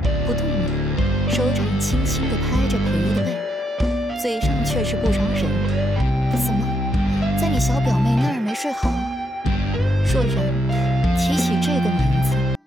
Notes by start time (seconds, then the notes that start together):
0.03 D1 D2 D5, kick, crash
0.68 crash
0.97 G1 G2 C5, kick
1.28 D5, crash
1.33 snare
1.59 A4
1.92 D1 D2, kick, crash
2.23 A4
2.55 G1 G2, kick, crash
2.86 C5
3.04 snare
3.17 D5, crash
3.79 D5, kick, snare, crash
4.09 F5
4.43 D1 D2, kick, crash
4.71 D2 D5
4.75 D1
5.05 G1 G2, kick, crash
5.34 C5
5.65 D5, crash
5.96 C3 G5
6.00 C2, kick
6.31 snare, crash
6.93 G1 G2, kick, crash
7.22 F5
7.56 C2 C3, kick, crash
7.86 A5
8.17 G5, crash
8.48 G5
8.82 kick, snare, crash
9.45 G1 G2, kick, crash
9.74 G2 C5
9.79 G1
10.08 C2 C3, kick, crash
10.25 A#4
10.38 D5
10.70 F5, crash
11.02 F2 F3, kick
11.32 G5, crash
11.39 snare
11.65 G5
11.98 C2 C3, kick, crash
12.32 C5